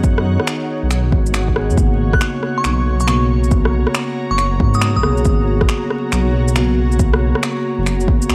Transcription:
Already playing: F#2 B3 D#4 F#4 G#4 C#5 F#5
0.00 D#3 B3, kick, shaker
0.08 F#4
0.18 cross-stick
0.40 cross-stick
0.47 finger snap, shaker
0.83 B1
0.91 finger snap, shaker
1.10 G#1 D#3 B3 F#4, kick
1.26 shaker
1.34 finger snap, shaker
1.48 kick
1.54 D#3 B3 G#4, cross-stick
1.70 F#2 C#3, shaker
1.76 G#1 A#3 B3 F#4 A#5, kick, shaker
1.81 F#4
2.13 F#6, kick, cross-stick
2.21 finger snap, shaker
2.43 cross-stick
2.58 C#6
2.64 B1, finger snap, shaker
3.00 C#6, shaker
3.06 C#3 A#3 B3, finger snap, shaker
3.10 F#4
3.44 C#3, shaker
3.50 A#3 B3, kick, shaker
3.55 F#4
3.65 cross-stick
3.87 cross-stick
3.95 finger snap, shaker
4.31 F#1 C#6
4.38 finger snap, shaker
4.58 G#2 C#3 A#3 B3 F#4, kick
4.74 D#6, shaker
4.82 finger snap, shaker
4.96 D#6, kick
5.02 B1 C#3 A#3 B3 G#4, cross-stick
5.17 C#3, shaker
5.24 G#1 A#3 B3, kick, shaker
5.30 F#4
5.61 kick, cross-stick
5.69 finger snap, shaker
5.90 cross-stick
6.12 B1, finger snap, shaker
6.48 shaker
6.54 C#3 A#3 B3, finger snap, shaker
6.58 F#4
6.92 C#3, shaker
6.98 A#3 B3, kick, shaker
7.03 F#4
7.13 cross-stick
7.35 cross-stick
7.43 finger snap, shaker
7.78 F#1
7.86 finger snap, shaker
8.00 shaker
8.06 C#3 A#3 B3, kick
8.10 F#4
8.22 shaker
8.30 C#2, finger snap, shaker

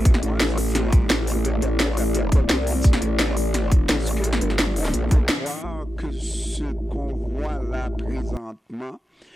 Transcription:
Already playing: A3 E4
0.05 A1 D5, kick, closed hi-hat
0.14 snare
0.23 A1, closed hi-hat
0.40 snare, closed hi-hat
0.58 open hi-hat
0.75 snare, closed hi-hat
0.84 G#1
0.92 kick, closed hi-hat
1.10 A1, snare, closed hi-hat
1.27 open hi-hat
1.45 closed hi-hat
1.62 A1, closed hi-hat
1.80 snare, closed hi-hat
1.97 open hi-hat
2.15 closed hi-hat
2.32 kick, closed hi-hat
2.49 C2, snare, closed hi-hat
2.67 open hi-hat
2.84 A1, kick, closed hi-hat
2.93 snare
3.02 A1, closed hi-hat
3.19 snare, closed hi-hat
3.37 open hi-hat
3.54 snare, closed hi-hat
3.72 kick, closed hi-hat
3.89 A1, snare, closed hi-hat
4.06 open hi-hat
4.24 closed hi-hat
4.33 snare
4.41 G1, closed hi-hat
4.50 snare
4.59 snare, closed hi-hat
4.76 open hi-hat
4.85 snare
4.94 A#1, closed hi-hat
5.11 kick, closed hi-hat
5.29 snare, closed hi-hat
5.46 open hi-hat
5.63 A1 A3 E4 A4

